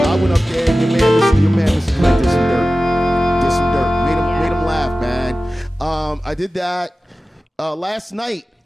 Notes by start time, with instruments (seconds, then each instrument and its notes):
Already playing: hollow-body jazz guitar D3 A3 C4 F#4
0.04 upright bass F#2, kick, ride
0.23 kick
0.35 upright bass A2, kick, hi-hat pedal, ride
0.46 snare
0.54 muted upright bass stroke, snare, ride
0.66 upright bass C3, hollow-body jazz guitar G3 A#3 E4, kick, ride
0.78 snare
0.89 snare
0.99 upright bass A#2, tenor saxophone A4, trumpet C5, kick, hi-hat pedal, ride
1.19 tenor saxophone G4, trumpet A#4, ride
1.32 upright bass G2, mid tom
1.53 mid tom
1.66 upright bass E2, snare, hi-hat pedal
1.88 kick, crash
1.99 upright bass F1, hollow-body jazz guitar F3, trumpet A3, tenor saxophone F4, kick, snare
2.03 hollow-body jazz guitar C4
2.08 hollow-body jazz guitar E4 A4
2.21 upright bass F1, hollow-body jazz guitar F3, trumpet A3, kick, crash
2.25 hollow-body jazz guitar C4, tenor saxophone F4
2.33 hollow-body jazz guitar A4